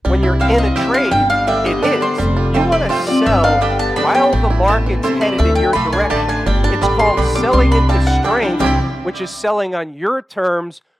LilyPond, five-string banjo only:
\new Staff \with { instrumentName = "Five-string banjo" } { \time 3/4 \key c \major \tempo 4 = 168 g8 e'8 g8 c'8 g'8 e'8 | g8 d'8 g8 d8 d'8 g8 | g8 f'8 c'8 g'8 f'8 c'8 | b8 d'8 g'8 b8 d'8 g'8 |
a8 e'8 a8 e8 e'8 a8 | a4 a8 d'8 g'8 d'8 | g8 d'8 g8 d8 d'8 g8 | g8 d'8 g8 d8 d'8 g8 |
<g c' e' g'>8 r2 r8 | }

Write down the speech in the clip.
When you're in a trade, it is. You want to sell while the market's headed in your direction. It's called selling into strength which is selling on your terms